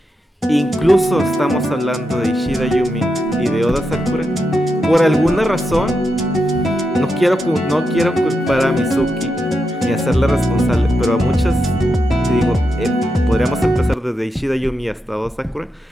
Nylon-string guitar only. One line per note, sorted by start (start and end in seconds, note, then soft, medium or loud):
0.42 0.71 B3 medium
0.73 0.88 A3 medium
0.89 1.18 F#4 medium
1.19 1.48 E4 medium
1.50 1.58 B3 medium
1.64 1.73 D4 medium
2.10 2.23 A3 medium
2.24 2.53 B3 medium
2.54 2.70 A3 medium
2.71 2.85 F#4 medium
3.01 3.30 E4 medium
3.32 3.39 B3 medium
3.45 3.55 D4 medium
3.92 4.05 A3 medium
4.06 4.35 B3 medium
4.36 4.52 A3 medium
4.53 4.81 F#4 medium
4.83 5.12 E4 medium
5.13 5.21 B3 medium
5.27 5.37 D4 medium
5.74 5.87 A3 medium
5.88 6.17 B3 medium
6.18 6.34 A3 medium
6.35 6.63 F#4 medium
6.65 6.94 E4 medium
6.95 7.03 B3 medium
7.09 7.18 D4 medium
7.55 7.69 A3 medium
7.69 7.98 B3 medium
8.00 8.16 A3 medium
8.16 8.45 F#4 medium
8.47 8.75 E4 medium
8.77 8.85 B3 medium
8.90 9.00 C#4 medium
9.37 9.50 B3 medium
9.51 9.61 C#4 medium
9.81 9.97 B3 loud
9.98 10.11 C#4 medium
10.28 10.57 E4 medium
10.58 10.66 B3 medium
10.73 10.82 D4 medium
11.03 11.18 B3 medium
11.20 11.33 A3 medium
11.33 11.62 B3 medium
11.64 11.79 A3 medium
11.80 12.09 F#4 medium
12.10 12.39 E4 medium
12.41 12.49 B3 medium
12.55 12.64 D4 medium
12.85 13.00 B3 medium
13.02 13.15 A3 medium
13.15 13.44 B3 medium
13.45 13.61 A3 medium
13.62 13.91 F#4 medium